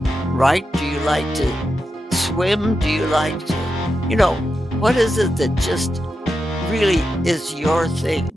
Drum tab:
HH |o-o-o-o-o-o-o-o-|o-o-o-o-o-o-o-o-|o-o-o-o-o-o-o-o-|
SD |----o-------oo--|----o-------o---|----o-------o---|
BD |o-------o-------|o-------o-------|o-------o-------|